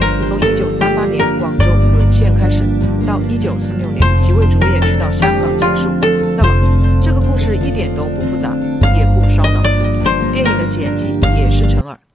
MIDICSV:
0, 0, Header, 1, 5, 480
1, 0, Start_track
1, 0, Key_signature, -2, "minor"
1, 0, Tempo, 802998
1, 950, Time_signature, 6, 3, 24, 8
1, 7061, End_track
2, 0, Start_track
2, 0, Title_t, "Koto"
2, 0, Program_c, 0, 107
2, 0, Note_on_c, 0, 72, 67
2, 0, Note_on_c, 0, 74, 84
2, 9, Note_on_c, 0, 70, 72
2, 250, Note_on_c, 0, 69, 71
2, 286, Note_off_c, 0, 70, 0
2, 484, Note_on_c, 0, 67, 65
2, 495, Note_off_c, 0, 74, 0
2, 714, Note_on_c, 0, 70, 66
2, 750, Note_off_c, 0, 69, 0
2, 918, Note_off_c, 0, 72, 0
2, 956, Note_on_c, 0, 74, 69
2, 1704, Note_off_c, 0, 67, 0
2, 1813, Note_off_c, 0, 70, 0
2, 2129, Note_off_c, 0, 74, 0
2, 2401, Note_on_c, 0, 72, 81
2, 2758, Note_on_c, 0, 70, 73
2, 2880, Note_on_c, 0, 69, 74
2, 2916, Note_off_c, 0, 70, 0
2, 3121, Note_on_c, 0, 67, 74
2, 3358, Note_on_c, 0, 65, 67
2, 3427, Note_off_c, 0, 72, 0
2, 3599, Note_off_c, 0, 69, 0
2, 3602, Note_on_c, 0, 69, 73
2, 3847, Note_on_c, 0, 72, 73
2, 4340, Note_off_c, 0, 67, 0
2, 4665, Note_off_c, 0, 65, 0
2, 4740, Note_off_c, 0, 69, 0
2, 5014, Note_off_c, 0, 72, 0
2, 5279, Note_on_c, 0, 77, 79
2, 5642, Note_on_c, 0, 75, 67
2, 5765, Note_on_c, 0, 74, 73
2, 5801, Note_off_c, 0, 75, 0
2, 6012, Note_on_c, 0, 72, 66
2, 6141, Note_off_c, 0, 77, 0
2, 6249, Note_on_c, 0, 70, 60
2, 6714, Note_on_c, 0, 77, 82
2, 6722, Note_off_c, 0, 74, 0
2, 7037, Note_off_c, 0, 72, 0
2, 7061, Note_off_c, 0, 70, 0
2, 7061, Note_off_c, 0, 77, 0
2, 7061, End_track
3, 0, Start_track
3, 0, Title_t, "Steel-string acoustic guitar"
3, 0, Program_c, 1, 25
3, 0, Note_on_c, 1, 43, 64
3, 0, Note_on_c, 1, 58, 43
3, 0, Note_on_c, 1, 62, 50
3, 118, Note_on_c, 1, 67, 49
3, 228, Note_off_c, 1, 43, 0
3, 237, Note_on_c, 1, 43, 62
3, 351, Note_off_c, 1, 58, 0
3, 360, Note_on_c, 1, 58, 44
3, 476, Note_off_c, 1, 62, 0
3, 478, Note_on_c, 1, 62, 47
3, 593, Note_off_c, 1, 58, 0
3, 600, Note_on_c, 1, 58, 47
3, 717, Note_off_c, 1, 62, 0
3, 719, Note_on_c, 1, 62, 46
3, 823, Note_off_c, 1, 67, 0
3, 830, Note_on_c, 1, 67, 49
3, 947, Note_off_c, 1, 43, 0
3, 954, Note_on_c, 1, 43, 66
3, 1067, Note_off_c, 1, 58, 0
3, 1074, Note_on_c, 1, 58, 47
3, 1188, Note_off_c, 1, 62, 0
3, 1190, Note_on_c, 1, 62, 45
3, 1303, Note_off_c, 1, 58, 0
3, 1310, Note_on_c, 1, 58, 43
3, 1437, Note_off_c, 1, 62, 0
3, 1439, Note_on_c, 1, 62, 50
3, 1543, Note_off_c, 1, 67, 0
3, 1550, Note_on_c, 1, 67, 49
3, 1672, Note_off_c, 1, 43, 0
3, 1678, Note_on_c, 1, 43, 63
3, 1790, Note_off_c, 1, 58, 0
3, 1797, Note_on_c, 1, 58, 43
3, 1916, Note_off_c, 1, 62, 0
3, 1918, Note_on_c, 1, 62, 47
3, 2033, Note_off_c, 1, 58, 0
3, 2040, Note_on_c, 1, 58, 49
3, 2158, Note_off_c, 1, 62, 0
3, 2161, Note_on_c, 1, 62, 50
3, 2270, Note_off_c, 1, 67, 0
3, 2276, Note_on_c, 1, 67, 46
3, 2391, Note_on_c, 1, 53, 67
3, 2441, Note_off_c, 1, 67, 0
3, 2442, Note_off_c, 1, 43, 0
3, 2443, Note_off_c, 1, 58, 0
3, 2515, Note_on_c, 1, 60, 46
3, 2532, Note_off_c, 1, 62, 0
3, 2628, Note_on_c, 1, 62, 50
3, 2745, Note_off_c, 1, 60, 0
3, 2752, Note_on_c, 1, 60, 46
3, 2869, Note_off_c, 1, 62, 0
3, 2872, Note_on_c, 1, 62, 49
3, 2986, Note_on_c, 1, 69, 51
3, 3105, Note_off_c, 1, 53, 0
3, 3107, Note_on_c, 1, 53, 63
3, 3218, Note_off_c, 1, 60, 0
3, 3225, Note_on_c, 1, 60, 44
3, 3344, Note_off_c, 1, 62, 0
3, 3347, Note_on_c, 1, 62, 49
3, 3463, Note_off_c, 1, 60, 0
3, 3470, Note_on_c, 1, 60, 46
3, 3590, Note_off_c, 1, 62, 0
3, 3592, Note_on_c, 1, 62, 48
3, 3701, Note_off_c, 1, 69, 0
3, 3709, Note_on_c, 1, 69, 47
3, 3832, Note_off_c, 1, 53, 0
3, 3834, Note_on_c, 1, 53, 67
3, 3949, Note_off_c, 1, 60, 0
3, 3959, Note_on_c, 1, 60, 47
3, 4066, Note_off_c, 1, 62, 0
3, 4068, Note_on_c, 1, 62, 45
3, 4185, Note_off_c, 1, 60, 0
3, 4192, Note_on_c, 1, 60, 46
3, 4308, Note_off_c, 1, 62, 0
3, 4310, Note_on_c, 1, 62, 47
3, 4422, Note_off_c, 1, 69, 0
3, 4429, Note_on_c, 1, 69, 49
3, 4544, Note_off_c, 1, 53, 0
3, 4546, Note_on_c, 1, 53, 61
3, 4658, Note_off_c, 1, 60, 0
3, 4666, Note_on_c, 1, 60, 44
3, 4779, Note_off_c, 1, 62, 0
3, 4781, Note_on_c, 1, 62, 45
3, 4898, Note_off_c, 1, 60, 0
3, 4905, Note_on_c, 1, 60, 43
3, 5023, Note_off_c, 1, 62, 0
3, 5026, Note_on_c, 1, 62, 45
3, 5142, Note_off_c, 1, 69, 0
3, 5149, Note_on_c, 1, 69, 45
3, 5267, Note_on_c, 1, 43, 67
3, 5314, Note_off_c, 1, 60, 0
3, 5316, Note_off_c, 1, 69, 0
3, 5383, Note_on_c, 1, 58, 45
3, 5501, Note_off_c, 1, 62, 0
3, 5503, Note_on_c, 1, 62, 44
3, 5614, Note_off_c, 1, 58, 0
3, 5621, Note_on_c, 1, 58, 44
3, 5733, Note_off_c, 1, 62, 0
3, 5736, Note_on_c, 1, 62, 48
3, 5859, Note_on_c, 1, 67, 50
3, 5876, Note_off_c, 1, 53, 0
3, 5972, Note_off_c, 1, 43, 0
3, 5979, Note_on_c, 1, 43, 61
3, 6092, Note_off_c, 1, 58, 0
3, 6099, Note_on_c, 1, 58, 44
3, 6219, Note_off_c, 1, 62, 0
3, 6222, Note_on_c, 1, 62, 48
3, 6334, Note_off_c, 1, 58, 0
3, 6341, Note_on_c, 1, 58, 46
3, 6467, Note_off_c, 1, 62, 0
3, 6469, Note_on_c, 1, 62, 49
3, 6577, Note_off_c, 1, 67, 0
3, 6584, Note_on_c, 1, 67, 50
3, 6697, Note_off_c, 1, 43, 0
3, 6704, Note_on_c, 1, 43, 71
3, 6821, Note_off_c, 1, 58, 0
3, 6828, Note_on_c, 1, 58, 45
3, 6946, Note_off_c, 1, 62, 0
3, 6948, Note_on_c, 1, 62, 48
3, 7058, Note_off_c, 1, 58, 0
3, 7061, Note_off_c, 1, 43, 0
3, 7061, Note_off_c, 1, 62, 0
3, 7061, Note_off_c, 1, 67, 0
3, 7061, End_track
4, 0, Start_track
4, 0, Title_t, "Tonewheel organ"
4, 0, Program_c, 2, 16
4, 0, Note_on_c, 2, 50, 50
4, 0, Note_on_c, 2, 53, 46
4, 0, Note_on_c, 2, 55, 44
4, 0, Note_on_c, 2, 58, 48
4, 0, Note_on_c, 2, 65, 58
4, 2366, Note_off_c, 2, 58, 0
4, 2368, Note_off_c, 2, 55, 0
4, 2390, Note_on_c, 2, 60, 48
4, 2394, Note_on_c, 2, 57, 50
4, 5245, Note_off_c, 2, 60, 0
4, 5246, Note_off_c, 2, 57, 0
4, 5262, Note_on_c, 2, 58, 49
4, 5267, Note_on_c, 2, 55, 46
4, 6688, Note_off_c, 2, 65, 0
4, 6708, Note_on_c, 2, 67, 59
4, 7061, Note_off_c, 2, 50, 0
4, 7061, Note_off_c, 2, 53, 0
4, 7061, Note_off_c, 2, 55, 0
4, 7061, Note_off_c, 2, 58, 0
4, 7061, Note_off_c, 2, 67, 0
4, 7061, End_track
5, 0, Start_track
5, 0, Title_t, "Fingered electric bass"
5, 0, Program_c, 3, 33
5, 0, Note_on_c, 3, 31, 81
5, 929, Note_off_c, 3, 31, 0
5, 950, Note_on_c, 3, 31, 87
5, 2366, Note_off_c, 3, 31, 0
5, 2392, Note_on_c, 3, 29, 82
5, 3806, Note_off_c, 3, 29, 0
5, 3833, Note_on_c, 3, 29, 81
5, 5246, Note_off_c, 3, 29, 0
5, 5268, Note_on_c, 3, 31, 74
5, 6684, Note_off_c, 3, 31, 0
5, 6710, Note_on_c, 3, 31, 85
5, 7061, Note_off_c, 3, 31, 0
5, 7061, End_track
0, 0, End_of_file